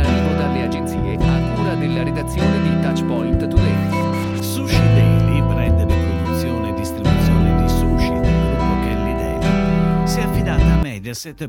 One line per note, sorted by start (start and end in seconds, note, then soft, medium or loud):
0.03 0.94 E2 medium
0.03 1.22 E2 medium
0.03 1.22 B2 medium
0.03 1.20 E3 medium
0.03 1.21 G3 medium
0.08 1.22 B3 medium
0.08 1.23 E4 medium
0.98 1.20 B1 medium
1.20 2.39 B1 medium
1.20 1.57 E3 medium
1.20 1.57 G3 medium
1.20 1.55 B3 medium
1.20 1.55 E4 medium
1.56 2.37 E3 soft
1.56 2.38 G3 soft
1.56 2.39 B3 soft
1.56 2.42 E4 soft
2.38 3.29 E2 medium
2.38 3.56 E3 medium
2.38 3.56 G3 medium
2.38 3.58 C4 medium
2.42 3.59 E4 medium
3.33 3.55 G2 medium
3.56 4.74 G2 medium
3.56 3.92 E3 medium
3.56 3.92 G3 medium
3.56 3.92 C4 medium
3.56 3.91 E4 medium
3.92 4.73 G3 soft
3.92 4.73 C4 soft
3.92 4.75 E4 medium
4.70 5.63 A1 medium
4.70 5.89 A2 medium
4.70 5.89 E3 medium
4.70 5.90 B3 medium
4.74 5.90 C4 medium
4.74 5.92 E4 medium
5.67 5.88 E2 medium
5.89 7.07 E2 medium
5.89 6.25 E3 medium
5.89 6.26 B3 medium
5.89 6.25 C4 medium
5.89 6.24 E4 medium
6.25 7.07 B3 soft
6.25 7.07 C4 soft
6.25 7.09 E4 soft
7.04 7.96 E1 medium
7.04 8.23 E2 medium
7.04 8.23 B2 medium
7.04 8.23 E3 medium
7.04 8.25 G3 medium
7.04 8.25 B3 medium
7.04 10.83 G4 medium
7.04 10.83 E5 medium
7.04 10.83 B5 medium
7.09 8.27 E4 medium
8.00 8.23 B1 medium
8.23 9.42 B1 medium
8.23 8.60 E3 medium
8.23 8.60 G3 medium
8.23 8.59 B3 medium
8.23 8.58 E4 medium
8.59 9.42 E3 soft
8.59 9.44 G3 soft
8.59 9.41 B3 soft
8.59 9.45 E4 soft
9.41 10.32 E1 medium
9.41 10.58 E2 medium
9.41 10.59 B2 medium
9.41 10.58 E3 medium
9.41 10.59 G3 medium
9.41 10.59 B3 medium
9.45 10.60 E4 medium
10.34 10.57 B1 medium
10.58 10.83 B1 medium
10.58 10.83 E3 medium
10.58 10.83 G3 medium
10.58 10.83 B3 medium
10.58 10.83 E4 medium